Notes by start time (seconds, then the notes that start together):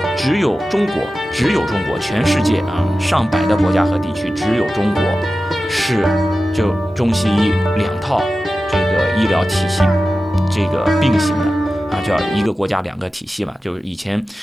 Already playing: D2 A2 D3
0.04 D3 A4, tabla na
0.20 G4
0.59 F#4, tabla na
0.67 D3
0.88 G4
1.14 A4, tabla te
1.28 D2, tabla te
1.42 A#4, tabla ke
1.56 tabla te
1.69 A4, tabla te
1.83 tabla te
1.91 A2
1.97 G4, tabla ke
2.10 tabla te
2.24 D4, tabla na, tabla ge
2.45 D#4
2.52 D3
2.78 D5, tabla tin, tabla ge
3.05 D5, tabla na
3.13 D3
3.19 tabla ke
3.32 D#4, tabla na, tabla ge
3.58 D4, tabla ge
3.72 D2
3.87 tabla te
4.14 D5, tabla te
4.35 A2
4.41 F#4, tabla na
4.68 G4
4.95 D3 A4, tabla na, tabla ge
5.23 A#4, tabla te
5.50 A4, tabla te
5.55 D3
5.65 tabla te
5.78 G4, tabla ke
5.91 tabla te
6.04 D#4, tabla na, tabla ge
6.16 D2
6.32 D5
6.58 D5, tabla tin, tabla ge
6.76 A2
7.12 D5, tabla na, tabla ge
7.25 G4
7.35 D3 A4, tabla te
7.52 tabla ge
7.66 tabla na
7.96 D3
8.18 F#4 D5, tabla na
8.45 G4 D5
8.57 D2
8.72 A4 D5, tabla na, tabla ge
8.98 A#4 D5
9.16 A2
9.25 A4, tabla na, tabla ge
9.52 G4 D5, tabla ge
9.78 D#4, tabla na, tabla ge
9.83 A2
10.06 D5
10.34 D5, tabla tin, tabla ge
10.41 D3
10.60 D5, tabla na
10.73 tabla ke
10.86 D#4, tabla na, tabla ge
11.00 D3
11.13 D4, tabla ge
11.39 D5, tabla na
11.59 D2
11.66 D5, tabla na
11.92 F#4, tabla te
12.07 tabla te
12.18 A2 G4, tabla ke
12.33 tabla te